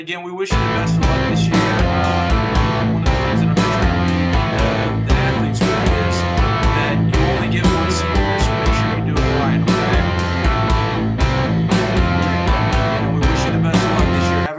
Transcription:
0.51 fingered electric bass A1, overdriven electric guitar A2 E3 A3, kick, crash
0.77 fingered electric bass A1, overdriven electric guitar A2 E3
1.02 fingered electric bass C2, overdriven electric guitar C3 G3 C4, kick, crash
1.28 fingered electric bass A1, overdriven electric guitar A2 E3
1.52 fingered electric bass A1, overdriven electric guitar A2 E3 A3, snare, crash
1.78 fingered electric bass F2, overdriven electric guitar F3 C4 F4, kick
2.04 crash
2.29 fingered electric bass A1, overdriven electric guitar A2 E3 A3, kick
2.55 fingered electric bass A1, overdriven electric guitar A2 E3 A3, kick, crash
2.80 fingered electric bass A1, overdriven electric guitar A2 E3
3.06 fingered electric bass C2, overdriven electric guitar C3 G3 C4, kick, crash
3.31 fingered electric bass A1, overdriven electric guitar A2 E3
3.56 fingered electric bass A1, overdriven electric guitar A2 E3 A3, snare, crash
3.82 fingered electric bass F2, overdriven electric guitar F3 C4 F4, kick
4.08 crash
4.33 fingered electric bass A1, overdriven electric guitar A2 E3 A3, kick
4.58 fingered electric bass A1, overdriven electric guitar A2 E3 A3, kick, crash
4.84 fingered electric bass A1, overdriven electric guitar A2 E3
5.10 fingered electric bass C2, overdriven electric guitar C3 G3 C4, kick, crash
5.35 fingered electric bass A1, overdriven electric guitar A2 E3
5.61 fingered electric bass A1, overdriven electric guitar A2 E3 A3, snare, crash
5.86 fingered electric bass F2, overdriven electric guitar F3 C4 F4, kick
6.12 crash
6.37 fingered electric bass A1, overdriven electric guitar A2 E3 A3, kick
6.62 fingered electric bass A1, overdriven electric guitar A2 E3 A3, kick, crash
6.88 fingered electric bass A1, overdriven electric guitar A2 E3
7.13 fingered electric bass C2, overdriven electric guitar C3 G3 C4, kick, crash
7.38 fingered electric bass A1, overdriven electric guitar A2 E3
7.63 fingered electric bass E2, overdriven electric guitar E3 B3 E4, kick, snare, crash
8.14 fingered electric bass G2, overdriven electric guitar G3 D4 G4, kick, crash
8.40 fingered electric bass A1, overdriven electric guitar A2 E3 A3, kick
8.65 fingered electric bass A1, overdriven electric guitar A2 E3 A3, kick, crash
8.91 fingered electric bass A1, overdriven electric guitar A2 E3
9.16 fingered electric bass C2, overdriven electric guitar C3 G3 C4, kick, crash
9.42 fingered electric bass A1, overdriven electric guitar A2 E3
9.67 fingered electric bass A1, overdriven electric guitar A2 E3 A3, snare, crash
9.92 fingered electric bass F2, overdriven electric guitar F3 C4 F4, kick
10.19 crash
10.44 fingered electric bass A1, overdriven electric guitar A2 E3 A3, kick
10.68 fingered electric bass A1, overdriven electric guitar A2 E3 A3, kick, crash
10.94 fingered electric bass A1, overdriven electric guitar A2 E3
11.19 fingered electric bass C2, overdriven electric guitar C3 G3 C4, kick, crash
11.45 fingered electric bass A1, overdriven electric guitar A2 E3
11.69 fingered electric bass A1, overdriven electric guitar A2 E3 A3, snare, crash
11.95 fingered electric bass F2, overdriven electric guitar F3 C4 F4, kick
12.22 crash
12.47 fingered electric bass A1, overdriven electric guitar A2 E3 A3, kick
12.71 fingered electric bass A1, overdriven electric guitar A2 E3 A3, kick, crash
12.97 fingered electric bass A1, overdriven electric guitar A2 E3
13.22 fingered electric bass C2, overdriven electric guitar C3 G3 C4, kick, crash
13.47 fingered electric bass A1, overdriven electric guitar A2 E3
13.73 fingered electric bass A1, overdriven electric guitar A2 E3 A3, snare, crash
13.98 fingered electric bass F2, overdriven electric guitar F3 C4 F4, kick
14.12 snare
14.24 crash

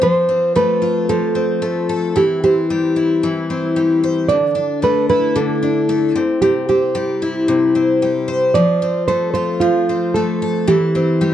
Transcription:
Already playing: twelve-string acoustic guitar C4 C5
0.02 twelve-string acoustic guitar F3, nylon-string guitar C5
0.29 twelve-string acoustic guitar C4
0.56 twelve-string acoustic guitar A3, nylon-string guitar B4
0.82 twelve-string acoustic guitar F4
1.09 twelve-string acoustic guitar F3, nylon-string guitar A4
1.35 twelve-string acoustic guitar C4
1.62 twelve-string acoustic guitar A3
1.89 twelve-string acoustic guitar A4
2.16 twelve-string acoustic guitar E3, nylon-string guitar G4
2.44 twelve-string acoustic guitar C4, nylon-string guitar G4
2.70 twelve-string acoustic guitar G3
2.96 twelve-string acoustic guitar E4
3.23 twelve-string acoustic guitar E3
3.50 twelve-string acoustic guitar C4
3.76 twelve-string acoustic guitar G3
4.04 twelve-string acoustic guitar C5
4.29 twelve-string acoustic guitar D3, nylon-string guitar D5
4.55 twelve-string acoustic guitar D4
4.82 twelve-string acoustic guitar A3, nylon-string guitar B4
5.09 twelve-string acoustic guitar E4, nylon-string guitar B4
5.36 twelve-string acoustic guitar D3, nylon-string guitar A4
5.63 twelve-string acoustic guitar D4
5.89 twelve-string acoustic guitar A3
6.16 twelve-string acoustic guitar C3
6.42 twelve-string acoustic guitar C3, nylon-string guitar G4
6.69 twelve-string acoustic guitar C4, nylon-string guitar G4
6.95 twelve-string acoustic guitar G3
7.22 twelve-string acoustic guitar E4
7.48 twelve-string acoustic guitar C3
7.75 twelve-string acoustic guitar C4
8.02 twelve-string acoustic guitar G3
8.28 twelve-string acoustic guitar C5
8.54 twelve-string acoustic guitar F3, nylon-string guitar D5
8.82 twelve-string acoustic guitar C4
9.08 twelve-string acoustic guitar A3, nylon-string guitar C5
9.34 twelve-string acoustic guitar F4, nylon-string guitar C5
9.60 twelve-string acoustic guitar F3, nylon-string guitar F4
9.89 twelve-string acoustic guitar C4
10.14 twelve-string acoustic guitar A3, nylon-string guitar A4
10.42 twelve-string acoustic guitar A4
10.68 twelve-string acoustic guitar E3, nylon-string guitar G4
10.95 twelve-string acoustic guitar C4
11.21 twelve-string acoustic guitar G3

